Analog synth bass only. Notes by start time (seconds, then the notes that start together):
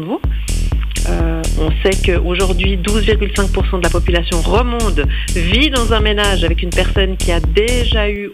0.48 E1
0.96 E1
1.44 E1
1.92 D1
2.40 E1
2.88 E1
3.36 E1
3.84 D1
4.32 E1
4.80 E1
5.28 E1
5.76 D1
6.24 E1
6.72 E1
7.20 E1
7.68 E1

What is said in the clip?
de Vaud. Euh, on sait qu'aujourd'hui, 12,5% de la population remonte vit dans un ménage avec une personne qui a déjà eu